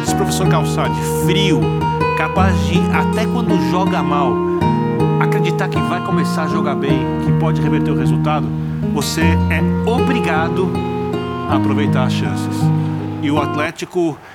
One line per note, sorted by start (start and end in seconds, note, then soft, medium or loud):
0.06 2.35 D#2 medium
0.06 0.44 D#3 medium
0.06 2.32 C#4 soft
0.06 1.22 F#4 medium
0.45 1.21 D#3 medium
0.45 0.83 G#4 medium
0.85 1.61 A#4 loud
1.22 2.36 D#3 medium
1.62 1.80 G#4 medium
1.81 1.99 A#4 medium
2.01 2.74 B4 loud
2.35 4.56 F2 medium
2.35 4.61 G#3 medium
2.73 3.47 F3 medium
2.73 2.93 G#4 loud
2.94 3.13 A#4 loud
3.13 3.86 G#4 loud
3.47 4.56 F3 medium
3.47 4.62 D#4 medium
3.86 4.61 F4 loud
4.61 4.99 A#2 medium
4.61 4.98 D#3 medium
4.61 6.49 G#3 medium
4.61 5.71 D#4 medium
4.61 4.99 A#4 loud
4.99 5.75 D#3 medium
4.99 5.75 G#4 loud
5.74 6.88 A#2 medium
5.74 6.89 F4 loud
6.11 6.83 F3 medium
6.50 6.88 G#3 soft
6.88 9.21 D#2 medium
6.88 7.25 D#3 soft
6.88 7.65 A#3 medium
6.88 9.22 D#4 medium
7.27 8.03 D#3 medium
7.66 8.82 A#3 soft
8.04 9.21 D#3 medium
8.82 9.01 G#3 soft
9.01 9.21 A#3 soft
9.21 11.45 F2 medium
9.21 9.98 A#4 loud
9.59 11.45 F3 medium
9.98 10.73 G#4 loud
10.36 11.45 B2 medium
10.75 11.12 G#4 medium
11.13 11.50 F4 medium
11.49 13.66 G#2 medium
11.49 13.37 D#4 medium
11.86 12.60 D#3 medium
12.25 13.66 B3 medium
12.61 13.66 D#3 medium
12.99 13.36 G#4 soft
13.37 13.66 F4 medium